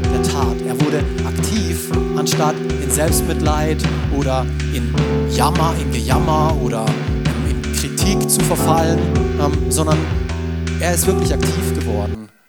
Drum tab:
RD |x-x-x-x-x-x-x-x-|x-x-x-x-x-x-xx-x|x-x-x-x-x-x-x-x-|x-x-x-x-x-x-x-x-|
SD |----o--o----o--o|----o-----o--o--|----o-o-----o--o|----o-------o---|
BD |o-o--o----o-----|o-o--o----------|o-o--o-o--o-----|o-o--o-----o----|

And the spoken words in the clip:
der Tat. Er wurde aktiv, anstatt in Selbstmitleid oder in Jammer, in Gejammer oder ähm, in Kritik zu verfallen, ähm, sondern er ist wirklich aktiv geworden.